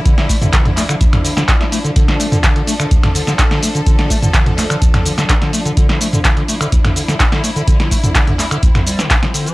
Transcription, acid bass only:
X:1
M:4/4
L:1/16
Q:1/4=126
K:Dm
V:1 name="Acid bass" clef=bass
D, D, A, D, D, D, A, D, D,, D, D, D, D A, A, D, | D, D, A, D, D, D, A, D, D,, D, D, D, D D, A, D, | D, D, A, D, D, D, A, D, D,, D, D, D, D D, A, D, | D, D, A, D, D, D, A, D, D,, D, D, D, D D, A, D, |
D, D, A, D, D, D, A, D, D,, D, G, D, D D, D, F, |]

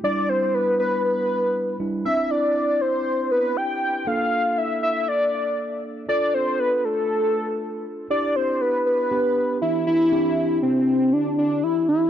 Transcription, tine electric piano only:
X:1
M:4/4
L:1/8
Q:1/4=119
K:C
V:1 name="Tine electric piano"
[G,DE]6- [G,DE] [G,DE] | [CDE]8 | [_B,DA]8 | [DFA]8 |
[DEG]4 [B,DG]4 | [CDEG]8 |]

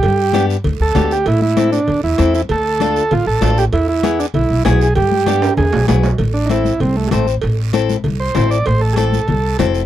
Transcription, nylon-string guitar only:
X:1
M:4/4
L:1/8
Q:1/4=195
K:Ephr
V:1 name="Nylon-string guitar"
z2 [B,DG] z3 [B,DG] z | z2 [CEA] z3 [CEA] z | z2 [DFA] z3 [DFA] z | z2 [B,E^G] z3 [B,EG] z |
z2 [B,DG] z3 [B,E^G] z | [K:Am] z2 [CEA] z3 [CEc] z | z2 [CEA] z3 [CEA] z | z2 [CEA] z3 [CEA] z |]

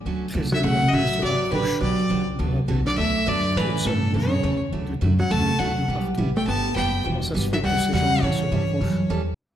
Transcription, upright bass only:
X:1
M:4/4
L:1/8
Q:"Swing" 1/4=206
K:D
V:1 name="Upright bass" clef=bass
D,,2 C,,2 B,,, z A,,,2 | G,,,2 A,,,2 B,,,2 C,,2 | D,,2 B,,,2 D,,2 F,,2 | A,,2 G,,2 F,,2 E,,2 |
D,,2 F,,2 E,, z D,, z | B,,,2 A,,,2 G,,,2 F,,,2 | E,,,2 G,,,2 D,,2 E,,2 | A,,2 G,,2 F,,2 E,,2 |]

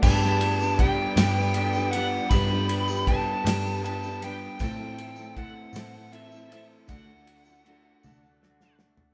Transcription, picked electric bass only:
X:1
M:6/8
L:1/8
Q:3/8=52
K:G
V:1 name="Picked electric bass" clef=bass
G,,3 G,,3 | G,,3 G,,3 | A,,3 A,,3 | D,,3 D,,3 |]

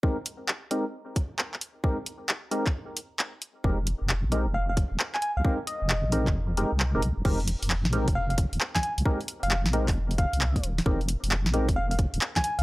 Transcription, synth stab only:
X:1
M:4/4
L:1/16
Q:"Swing 16ths" 1/4=133
K:Fm
V:1 name="Synth stab"
[A,CEGB] z4 z [A,CEGB] z8 z | [A,CEGB] z4 z [A,CEGB] z8 z | [A,CEGB] z4 z [A,CEGB] z8 z | [A,CEGB] z4 z [A,CEGB] z3 [A,CEGB] z2 [A,CEGB] z2 |
[A,CEGB] z4 z [A,CEGB] z8 z | [A,CEGB] z4 z [A,CEGB] z8 z | [A,CEGB] z4 z [A,CEGB] z8 z |]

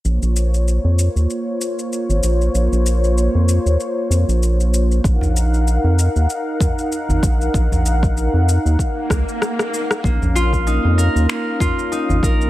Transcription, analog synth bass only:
X:1
M:4/4
L:1/16
Q:"Swing 16ths" 1/4=96
K:Bbm
V:1 name="Analog synth bass" clef=bass
B,,, B,,,4 F,,2 E,, z4 z A,,, B,,,2 | B,,, B,,,4 F,,2 E,, z2 F,, B,,,4- B,,, | B,,, B,,,4 F,,2 E,, z4 z A,,, B,,,2 | B,,, B,,,4 F,,2 E,, z2 D,, z4 z |
B,,, B,,,4 F,,2 E,, z4 z A,,, B,,,2 |]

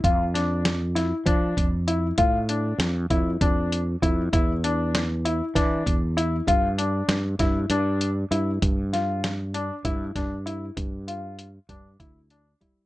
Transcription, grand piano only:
X:1
M:7/8
L:1/8
Q:1/4=98
K:Flyd
V:1 name="Grand piano"
F D2 E D2 E | F D2 E D2 E | E D2 E D2 E | F D2 E D2 E |
z F2 D E D E | z F2 D E D E |]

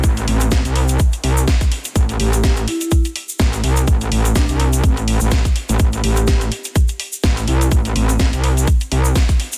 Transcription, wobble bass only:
X:1
M:4/4
L:1/16
Q:"Swing 16ths" 1/4=125
K:Am
V:1 name="Wobble bass" clef=bass
A,,,2 A,,,2 A,,, C,,3 z2 C,,2 z4 | A,,,2 A,,,4 z6 A,,,2 C,,2 | A,,,2 A,,,2 A,,, C,,3 A,,,3 A,,,2 z2 A,,, | A,,,2 A,,,4 z6 A,,,2 C,,2 |
A,,,2 A,,,2 A,,, C,,3 z2 C,,2 z4 |]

